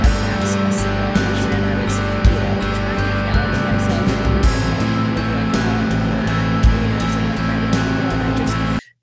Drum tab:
CC |x-----------|------------|x-----------|------------|
RD |--x-x-x-x-x-|x-x-x-------|--x-x-x-x-x-|x-x-x-x-x-x-|
SD |------o-----|-------o-oo-|------o-----|------o-----|
T1 |------------|------o-----|------------|------------|
FT |------------|-----------o|------------|------------|
BD |o-----------|o-----o-----|o-----------|o-----------|